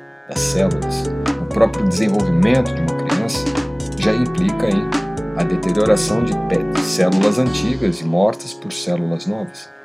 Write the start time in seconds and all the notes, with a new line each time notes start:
0.36 B1 C#3 B4, closed hi-hat
0.59 A4, closed hi-hat
0.71 B1, closed hi-hat
0.82 B3 G4, closed hi-hat
1.05 C#4 A4, closed hi-hat
1.17 C#2
1.27 B4, snare, clap, closed hi-hat
1.51 B1 C#4 C#5, closed hi-hat
1.74 B4, closed hi-hat
1.86 F#2
1.97 A4, closed hi-hat
2.03 closed hi-hat
2.09 closed hi-hat
2.14 closed hi-hat
2.19 B1 C#3 B4, closed hi-hat
2.42 B4, closed hi-hat
2.54 D2, closed hi-hat
2.65 B3 C#5, closed hi-hat
2.88 C#4 B4, closed hi-hat
3.10 C#5, snare, clap, closed hi-hat
3.34 B1 C#4 B4, closed hi-hat
3.46 snare
3.56 B1, snare, clap, closed hi-hat
3.80 B1, closed hi-hat, open hi-hat
3.86 closed hi-hat
3.92 closed hi-hat
3.97 closed hi-hat
4.02 F#1 E3 F#4, closed hi-hat
4.26 E1 F#4, closed hi-hat
4.38 F#1, closed hi-hat
4.48 A3 E4, closed hi-hat
4.71 C#4 F#4, closed hi-hat
4.93 G4, snare, clap, closed hi-hat
5.17 F#1 C#4 A4, closed hi-hat
5.39 F#4, closed hi-hat
5.63 E4, closed hi-hat
5.69 closed hi-hat
5.75 closed hi-hat
5.80 closed hi-hat
5.86 F#1 E3 F#4, closed hi-hat
6.09 C#3 F#4, closed hi-hat
6.21 F#1
6.31 A3 G4, closed hi-hat
6.54 C#4 F#4, closed hi-hat
6.77 snare, clap, closed hi-hat
7.00 C#4 G4, closed hi-hat
7.12 snare
7.22 F#4, snare, clap, closed hi-hat
7.46 B1 D3 F#3 B3 D4 F#4, crash